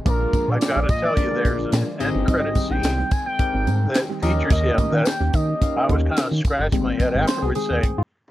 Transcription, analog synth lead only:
0.07 0.51 A#4 loud
0.49 0.89 D5 loud
0.90 1.03 D#5 loud
1.04 1.96 D5 loud
2.29 2.68 D#5 loud
2.70 3.13 G5 loud
3.12 3.26 G#5 loud
3.26 4.19 G5 loud
4.51 4.95 D#5 loud
4.93 5.36 G5 loud
5.34 6.17 D#5 loud

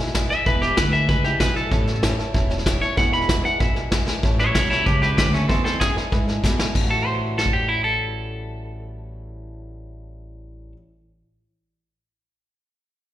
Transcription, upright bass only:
0.00 0.28 B1 medium
0.46 0.68 E1 medium
0.78 1.04 D2 medium
1.09 1.36 C#2 medium
1.40 1.67 B1 medium
1.72 2.16 A1 medium
2.35 2.79 E1 medium
2.98 3.42 E1 medium
3.61 4.05 B1 medium
4.24 4.54 A1 medium
4.55 4.85 B1 loud
4.87 5.17 C#2 medium
5.18 5.48 D2 loud
5.50 5.80 E2 medium
5.81 5.96 F#2 loud
5.97 muted upright bass stroke soft
6.13 6.43 G#2 medium
6.44 6.74 B2 medium
6.75 10.73 A1 medium

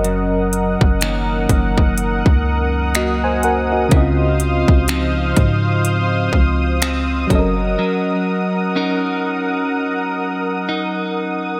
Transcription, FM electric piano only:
0.00 3.37 F#3 medium
0.00 3.39 C#4 medium
0.00 2.92 A#4 medium
0.00 2.93 D#5 medium
2.96 3.22 F#4 medium
2.96 3.22 D#5 medium
3.24 3.43 C5 medium
3.24 3.43 G#5 medium
3.44 3.71 A#4 medium
3.44 3.70 F#5 medium
3.72 4.18 F#4 soft
3.72 3.95 D#5 medium
3.89 7.25 C#3 medium
3.89 7.26 C4 medium
3.94 4.00 E4 medium
3.94 7.29 D#5 medium
4.00 7.31 F4 medium
7.27 11.12 F#3 medium
7.27 11.13 C#4 medium
7.32 7.39 A4 medium
7.32 11.16 D#5 medium
7.39 11.18 A#4 medium

